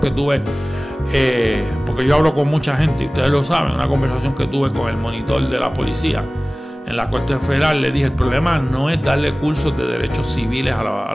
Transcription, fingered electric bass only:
0, 0, Header, 1, 3, 480
1, 0, Start_track
1, 0, Key_signature, 5, "minor"
1, 0, Tempo, 535714
1, 1609, Time_signature, 4, 2, 24, 8
1, 9930, End_track
2, 0, Start_track
2, 0, Title_t, "Fingered electric bass"
2, 0, Program_c, 0, 33
2, 86, Note_on_c, 0, 32, 79
2, 151, Note_off_c, 0, 32, 0
2, 328, Note_on_c, 0, 44, 104
2, 412, Note_on_c, 0, 30, 104
2, 425, Note_off_c, 0, 44, 0
2, 721, Note_off_c, 0, 30, 0
2, 891, Note_on_c, 0, 37, 95
2, 1077, Note_off_c, 0, 37, 0
2, 1288, Note_on_c, 0, 30, 76
2, 1352, Note_off_c, 0, 30, 0
2, 1371, Note_on_c, 0, 32, 90
2, 1493, Note_off_c, 0, 32, 0
2, 1529, Note_on_c, 0, 39, 87
2, 1592, Note_off_c, 0, 39, 0
2, 1611, Note_on_c, 0, 32, 97
2, 1733, Note_off_c, 0, 32, 0
2, 1851, Note_on_c, 0, 30, 98
2, 1973, Note_off_c, 0, 30, 0
2, 2488, Note_on_c, 0, 32, 99
2, 2552, Note_off_c, 0, 32, 0
2, 2570, Note_on_c, 0, 34, 102
2, 2692, Note_off_c, 0, 34, 0
2, 2808, Note_on_c, 0, 41, 92
2, 2995, Note_off_c, 0, 41, 0
2, 3288, Note_on_c, 0, 39, 89
2, 3411, Note_off_c, 0, 39, 0
2, 3446, Note_on_c, 0, 39, 81
2, 3511, Note_off_c, 0, 39, 0
2, 3528, Note_on_c, 0, 32, 96
2, 3838, Note_off_c, 0, 32, 0
2, 3926, Note_on_c, 0, 32, 79
2, 3990, Note_off_c, 0, 32, 0
2, 4167, Note_on_c, 0, 44, 108
2, 4250, Note_on_c, 0, 30, 94
2, 4263, Note_off_c, 0, 44, 0
2, 4559, Note_off_c, 0, 30, 0
2, 4729, Note_on_c, 0, 37, 93
2, 4916, Note_off_c, 0, 37, 0
2, 5125, Note_on_c, 0, 30, 83
2, 5190, Note_off_c, 0, 30, 0
2, 5210, Note_on_c, 0, 32, 93
2, 5332, Note_off_c, 0, 32, 0
2, 5365, Note_on_c, 0, 39, 84
2, 5430, Note_off_c, 0, 39, 0
2, 5448, Note_on_c, 0, 32, 102
2, 5571, Note_off_c, 0, 32, 0
2, 5689, Note_on_c, 0, 30, 101
2, 5812, Note_off_c, 0, 30, 0
2, 6327, Note_on_c, 0, 32, 88
2, 6391, Note_off_c, 0, 32, 0
2, 6410, Note_on_c, 0, 34, 98
2, 6533, Note_off_c, 0, 34, 0
2, 6649, Note_on_c, 0, 41, 95
2, 6836, Note_off_c, 0, 41, 0
2, 7129, Note_on_c, 0, 39, 86
2, 7252, Note_off_c, 0, 39, 0
2, 7287, Note_on_c, 0, 39, 85
2, 7351, Note_off_c, 0, 39, 0
2, 7371, Note_on_c, 0, 32, 96
2, 7680, Note_off_c, 0, 32, 0
2, 7769, Note_on_c, 0, 32, 82
2, 7832, Note_off_c, 0, 32, 0
2, 8007, Note_on_c, 0, 44, 109
2, 8090, Note_on_c, 0, 30, 102
2, 8103, Note_off_c, 0, 44, 0
2, 8399, Note_off_c, 0, 30, 0
2, 8570, Note_on_c, 0, 37, 89
2, 8757, Note_off_c, 0, 37, 0
2, 8967, Note_on_c, 0, 30, 89
2, 9031, Note_off_c, 0, 30, 0
2, 9048, Note_on_c, 0, 32, 96
2, 9171, Note_off_c, 0, 32, 0
2, 9208, Note_on_c, 0, 39, 83
2, 9272, Note_off_c, 0, 39, 0
2, 9289, Note_on_c, 0, 32, 101
2, 9412, Note_off_c, 0, 32, 0
2, 9531, Note_on_c, 0, 30, 91
2, 9653, Note_off_c, 0, 30, 0
2, 9930, End_track
3, 0, Start_track
3, 0, Title_t, "Muted fingered electric bass strokes"
3, 170, Note_on_c, 9, 29, 46
3, 260, Note_off_c, 9, 29, 0
3, 809, Note_on_c, 9, 29, 45
3, 898, Note_off_c, 9, 29, 0
3, 2332, Note_on_c, 9, 29, 49
3, 2421, Note_off_c, 9, 29, 0
3, 4009, Note_on_c, 9, 29, 50
3, 4099, Note_off_c, 9, 29, 0
3, 4648, Note_on_c, 9, 29, 50
3, 4738, Note_off_c, 9, 29, 0
3, 6171, Note_on_c, 9, 29, 50
3, 6261, Note_off_c, 9, 29, 0
3, 7851, Note_on_c, 9, 29, 44
3, 7941, Note_off_c, 9, 29, 0
3, 8487, Note_on_c, 9, 29, 46
3, 8577, Note_off_c, 9, 29, 0
3, 9930, End_track
0, 0, End_of_file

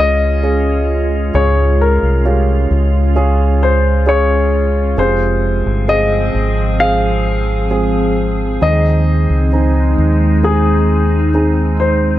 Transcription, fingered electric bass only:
0, 0, Header, 1, 2, 480
1, 0, Start_track
1, 0, Tempo, 909091
1, 709, Time_signature, 4, 2, 24, 8
1, 6435, End_track
2, 0, Start_track
2, 0, Title_t, "Fingered electric bass"
2, 0, Program_c, 0, 33
2, 0, Note_on_c, 0, 37, 61
2, 688, Note_off_c, 0, 37, 0
2, 709, Note_on_c, 0, 37, 82
2, 1048, Note_off_c, 0, 37, 0
2, 1069, Note_on_c, 0, 36, 61
2, 1408, Note_off_c, 0, 36, 0
2, 1429, Note_on_c, 0, 37, 63
2, 2608, Note_off_c, 0, 37, 0
2, 2628, Note_on_c, 0, 29, 83
2, 2967, Note_off_c, 0, 29, 0
2, 2989, Note_on_c, 0, 31, 65
2, 3328, Note_off_c, 0, 31, 0
2, 3349, Note_on_c, 0, 32, 62
2, 4528, Note_off_c, 0, 32, 0
2, 4550, Note_on_c, 0, 39, 78
2, 4889, Note_off_c, 0, 39, 0
2, 4909, Note_on_c, 0, 37, 64
2, 5248, Note_off_c, 0, 37, 0
2, 5270, Note_on_c, 0, 39, 71
2, 6435, Note_off_c, 0, 39, 0
2, 6435, End_track
0, 0, End_of_file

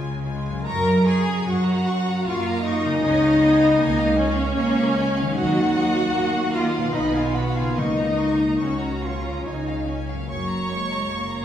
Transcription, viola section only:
0, 0, Header, 1, 2, 480
1, 0, Start_track
1, 0, Key_signature, 6, "major"
1, 0, Tempo, 842697
1, 373, Tempo, 797872
1, 374, Time_signature, 3, 2, 24, 8
1, 1333, Tempo, 765306
1, 2773, Tempo, 826446
1, 3253, Tempo, 784314
1, 4213, Tempo, 836820
1, 6133, Tempo, 794702
1, 6833, End_track
2, 0, Start_track
2, 0, Title_t, "Viola section"
2, 0, Program_c, 0, 48
2, 0, Note_on_c, 0, 56, 32
2, 0, Note_on_c, 0, 65, 32
2, 137, Note_off_c, 0, 56, 0
2, 137, Note_off_c, 0, 65, 0
2, 146, Note_on_c, 0, 65, 43
2, 147, Note_on_c, 0, 56, 31
2, 374, Note_off_c, 0, 65, 0
2, 375, Note_off_c, 0, 56, 0
2, 382, Note_on_c, 0, 70, 81
2, 603, Note_off_c, 0, 70, 0
2, 630, Note_on_c, 0, 68, 76
2, 864, Note_off_c, 0, 68, 0
2, 871, Note_on_c, 0, 66, 74
2, 1331, Note_off_c, 0, 66, 0
2, 1345, Note_on_c, 0, 65, 79
2, 1577, Note_on_c, 0, 63, 88
2, 1582, Note_off_c, 0, 65, 0
2, 2516, Note_off_c, 0, 63, 0
2, 2537, Note_on_c, 0, 61, 94
2, 3240, Note_off_c, 0, 61, 0
2, 3254, Note_on_c, 0, 66, 98
2, 3951, Note_off_c, 0, 66, 0
2, 3972, Note_on_c, 0, 65, 79
2, 4214, Note_on_c, 0, 63, 70
2, 4216, Note_off_c, 0, 65, 0
2, 4330, Note_off_c, 0, 63, 0
2, 4335, Note_on_c, 0, 65, 63
2, 4450, Note_off_c, 0, 65, 0
2, 4454, Note_on_c, 0, 66, 63
2, 4569, Note_off_c, 0, 66, 0
2, 4576, Note_on_c, 0, 65, 58
2, 4689, Note_off_c, 0, 65, 0
2, 4690, Note_on_c, 0, 63, 64
2, 5174, Note_off_c, 0, 63, 0
2, 5175, Note_on_c, 0, 61, 49
2, 5898, Note_off_c, 0, 61, 0
2, 6137, Note_on_c, 0, 73, 71
2, 6830, Note_off_c, 0, 73, 0
2, 6833, End_track
0, 0, End_of_file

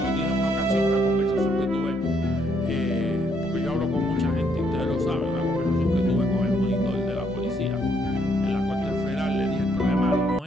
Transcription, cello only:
0, 0, Header, 1, 2, 480
1, 0, Start_track
1, 0, Key_signature, 1, "minor"
1, 0, Tempo, 666667
1, 23, Time_signature, 3, 2, 24, 8
1, 1463, Tempo, 640342
1, 5303, Tempo, 659341
1, 7656, End_track
2, 0, Start_track
2, 0, Title_t, "Cello"
2, 0, Program_c, 0, 42
2, 23, Note_on_c, 0, 64, 50
2, 458, Note_off_c, 0, 64, 0
2, 505, Note_on_c, 0, 67, 70
2, 983, Note_on_c, 0, 66, 60
2, 994, Note_off_c, 0, 67, 0
2, 1222, Note_off_c, 0, 66, 0
2, 1226, Note_on_c, 0, 64, 47
2, 1458, Note_off_c, 0, 64, 0
2, 1465, Note_on_c, 0, 55, 31
2, 1705, Note_on_c, 0, 52, 30
2, 1716, Note_off_c, 0, 55, 0
2, 1947, Note_on_c, 0, 55, 32
2, 1958, Note_off_c, 0, 52, 0
2, 2190, Note_on_c, 0, 52, 29
2, 2201, Note_off_c, 0, 55, 0
2, 2422, Note_off_c, 0, 52, 0
2, 2426, Note_on_c, 0, 55, 32
2, 2663, Note_on_c, 0, 52, 29
2, 2674, Note_off_c, 0, 55, 0
2, 2896, Note_off_c, 0, 52, 0
2, 2901, Note_on_c, 0, 52, 31
2, 3141, Note_on_c, 0, 48, 35
2, 3153, Note_off_c, 0, 52, 0
2, 3383, Note_on_c, 0, 52, 39
2, 3394, Note_off_c, 0, 48, 0
2, 3621, Note_on_c, 0, 48, 35
2, 3632, Note_off_c, 0, 52, 0
2, 3856, Note_off_c, 0, 48, 0
2, 3860, Note_on_c, 0, 52, 39
2, 4103, Note_on_c, 0, 48, 36
2, 4114, Note_off_c, 0, 52, 0
2, 4336, Note_off_c, 0, 48, 0
2, 4341, Note_on_c, 0, 55, 38
2, 4573, Note_on_c, 0, 59, 42
2, 4584, Note_off_c, 0, 55, 0
2, 4810, Note_on_c, 0, 55, 45
2, 4821, Note_off_c, 0, 59, 0
2, 5051, Note_on_c, 0, 59, 40
2, 5062, Note_off_c, 0, 55, 0
2, 5294, Note_off_c, 0, 59, 0
2, 5298, Note_on_c, 0, 55, 41
2, 5533, Note_on_c, 0, 59, 35
2, 5544, Note_off_c, 0, 55, 0
2, 5777, Note_off_c, 0, 59, 0
2, 5786, Note_on_c, 0, 55, 35
2, 6018, Note_on_c, 0, 52, 33
2, 6029, Note_off_c, 0, 55, 0
2, 6266, Note_on_c, 0, 55, 38
2, 6277, Note_off_c, 0, 52, 0
2, 6508, Note_on_c, 0, 52, 34
2, 6519, Note_off_c, 0, 55, 0
2, 6741, Note_off_c, 0, 52, 0
2, 6745, Note_on_c, 0, 55, 34
2, 6994, Note_on_c, 0, 52, 35
2, 7005, Note_off_c, 0, 55, 0
2, 7223, Note_off_c, 0, 52, 0
2, 7227, Note_on_c, 0, 62, 58
2, 7656, Note_off_c, 0, 62, 0
2, 7656, End_track
0, 0, End_of_file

